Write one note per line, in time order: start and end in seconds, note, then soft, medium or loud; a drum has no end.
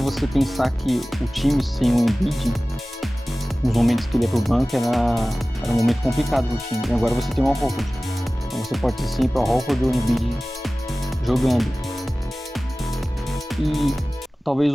0.00 14.26 E4 medium
0.00 impact medium
0.07 0.16 F#2 medium
0.07 closed hi-hat medium
0.07 tambourine medium
0.17 0.39 E1 loud
0.17 kick loud
0.17 snare loud
0.17 closed hi-hat medium
0.17 tambourine medium
0.31 14.26 A4 medium
0.31 tambourine soft
0.41 0.63 F#2 loud
0.41 open hi-hat loud
0.55 closed hi-hat medium
0.55 tambourine medium
0.63 0.87 E1 medium
0.63 4.45 C#5 medium
0.63 kick loud
0.63 closed hi-hat medium
0.63 tambourine medium
0.79 tambourine soft
0.88 open hi-hat loud
1.03 closed hi-hat medium
1.03 tambourine medium
1.12 kick loud
1.12 snare loud
1.12 closed hi-hat medium
1.12 tambourine medium
1.27 tambourine soft
1.36 1.82 E1 loud
1.36 open hi-hat loud
1.50 closed hi-hat medium
1.50 tambourine medium
1.60 kick loud
1.60 closed hi-hat medium
1.60 tambourine medium
1.74 tambourine soft
1.84 1.96 F#1 loud
1.84 open hi-hat loud
1.98 closed hi-hat medium
1.98 tambourine medium
2.08 kick loud
2.08 snare loud
2.08 closed hi-hat medium
2.08 tambourine medium
2.22 2.54 F#1 medium
2.22 tambourine soft
2.31 open hi-hat loud
2.45 closed hi-hat medium
2.45 tambourine medium
2.55 2.77 F#1 medium
2.55 kick loud
2.55 closed hi-hat medium
2.55 tambourine medium
2.69 tambourine soft
2.79 open hi-hat loud
2.93 closed hi-hat medium
2.93 tambourine medium
3.03 kick loud
3.03 snare loud
3.03 closed hi-hat medium
3.03 tambourine medium
3.17 tambourine soft
3.27 3.49 F#1 loud
3.27 open hi-hat loud
3.41 closed hi-hat medium
3.41 tambourine medium
3.50 3.86 F#1 loud
3.50 kick loud
3.50 closed hi-hat medium
3.50 tambourine medium
3.65 tambourine soft
3.74 open hi-hat loud
3.88 3.96 F#2 loud
3.88 closed hi-hat medium
3.88 tambourine medium
3.98 4.20 E1 loud
3.98 kick loud
3.98 snare loud
3.98 closed hi-hat medium
3.98 tambourine medium
4.12 tambourine soft
4.22 4.44 F#2 loud
4.22 open hi-hat loud
4.36 closed hi-hat medium
4.36 tambourine medium
4.44 4.68 E1 loud
4.44 8.26 F#5 medium
4.44 kick loud
4.44 closed hi-hat medium
4.44 tambourine medium
4.60 tambourine soft
4.69 open hi-hat loud
4.83 closed hi-hat medium
4.83 tambourine medium
4.93 kick loud
4.93 snare loud
4.93 closed hi-hat medium
4.93 tambourine medium
5.08 tambourine soft
5.17 5.63 E1 medium
5.17 open hi-hat loud
5.31 closed hi-hat medium
5.31 tambourine medium
5.41 kick loud
5.41 closed hi-hat medium
5.41 tambourine medium
5.55 snare soft
5.55 tambourine soft
5.65 5.77 F#1 loud
5.65 open hi-hat loud
5.79 closed hi-hat medium
5.79 tambourine medium
5.88 kick loud
5.88 snare loud
5.88 closed hi-hat medium
5.88 tambourine medium
6.03 6.35 F#1 loud
6.03 tambourine soft
6.12 open hi-hat loud
6.26 closed hi-hat medium
6.26 tambourine medium
6.36 6.58 F#1 medium
6.36 kick loud
6.36 closed hi-hat soft
6.36 tambourine medium
6.50 tambourine soft
6.60 open hi-hat loud
6.74 closed hi-hat medium
6.74 tambourine medium
6.84 7.06 E1 loud
6.84 kick loud
6.84 snare loud
6.84 closed hi-hat soft
6.84 tambourine medium
6.98 tambourine soft
7.07 7.30 F#1 medium
7.07 open hi-hat loud
7.22 closed hi-hat medium
7.22 tambourine medium
7.31 7.67 F#1 loud
7.31 kick loud
7.31 closed hi-hat medium
7.31 tambourine medium
7.46 tambourine soft
7.55 open hi-hat loud
7.69 7.77 F#2 loud
7.69 closed hi-hat medium
7.69 tambourine medium
7.79 8.01 E1 loud
7.79 kick loud
7.79 snare loud
7.79 closed hi-hat soft
7.79 tambourine medium
7.93 tambourine soft
8.03 8.25 F#2 medium
8.03 open hi-hat loud
8.17 closed hi-hat medium
8.17 tambourine medium
8.25 8.49 E1 medium
8.25 12.07 C#5 medium
8.25 kick loud
8.25 closed hi-hat soft
8.25 tambourine medium
8.41 tambourine soft
8.50 open hi-hat loud
8.64 closed hi-hat medium
8.64 tambourine medium
8.74 kick loud
8.74 snare loud
8.74 closed hi-hat soft
8.74 tambourine medium
8.88 tambourine soft
8.98 9.44 E1 loud
8.98 open hi-hat loud
9.12 closed hi-hat medium
9.12 tambourine medium
9.22 kick loud
9.22 closed hi-hat medium
9.22 tambourine medium
9.36 tambourine soft
9.46 9.57 F#1 medium
9.46 open hi-hat loud
9.60 closed hi-hat medium
9.60 tambourine medium
9.69 kick loud
9.69 snare loud
9.69 closed hi-hat medium
9.69 tambourine medium
9.83 10.16 F#1 loud
9.83 tambourine soft
9.93 open hi-hat loud
10.07 closed hi-hat medium
10.07 tambourine medium
10.17 10.39 F#1 loud
10.17 kick loud
10.17 closed hi-hat medium
10.17 tambourine medium
10.31 tambourine soft
10.41 open hi-hat loud
10.55 closed hi-hat medium
10.55 tambourine medium
10.65 kick loud
10.65 snare loud
10.65 closed hi-hat soft
10.65 tambourine medium
10.79 tambourine soft
10.88 11.11 F#1 loud
10.88 open hi-hat loud
11.02 closed hi-hat medium
11.02 tambourine medium
11.12 11.48 F#1 loud
11.12 kick loud
11.12 closed hi-hat medium
11.12 tambourine medium
11.27 tambourine soft
11.36 open hi-hat loud
11.50 11.58 F#2 medium
11.50 closed hi-hat medium
11.50 tambourine medium
11.60 11.82 E1 loud
11.60 kick loud
11.60 snare loud
11.60 closed hi-hat medium
11.60 tambourine medium
11.74 tambourine soft
11.84 12.06 F#2 medium
11.84 open hi-hat loud
11.98 closed hi-hat medium
11.98 tambourine medium
12.05 12.30 E1 medium
12.05 14.26 B4 medium
12.05 kick loud
12.05 closed hi-hat medium
12.05 tambourine medium
12.22 tambourine soft
12.31 open hi-hat loud
12.45 closed hi-hat medium
12.45 tambourine medium
12.55 kick loud
12.55 snare loud
12.55 closed hi-hat medium
12.55 tambourine medium
12.69 tambourine soft
12.79 13.25 E1 loud
12.79 open hi-hat loud
12.93 closed hi-hat medium
12.93 tambourine medium
13.03 kick loud
13.03 closed hi-hat medium
13.03 tambourine medium
13.17 snare soft
13.17 tambourine soft
13.27 13.38 F#1 medium
13.27 open hi-hat loud
13.41 closed hi-hat medium
13.41 tambourine medium
13.50 kick loud
13.50 snare loud
13.50 closed hi-hat medium
13.50 tambourine medium
13.64 13.96 F#1 loud
13.64 tambourine soft
13.74 open hi-hat loud
13.88 closed hi-hat medium
13.88 tambourine medium
13.98 14.10 F#1 loud
13.98 kick loud
13.98 closed hi-hat medium
13.98 tambourine medium
14.12 tambourine soft
14.22 open hi-hat loud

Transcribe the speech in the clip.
é você pensar que o time sem o Embiid, nos momentos que ele ia pro banco, era, era um momento complicado pro time. E agora você tem o Al Horford. Então você pode ter sempre o Horford ou o Embiid jogando. E talvez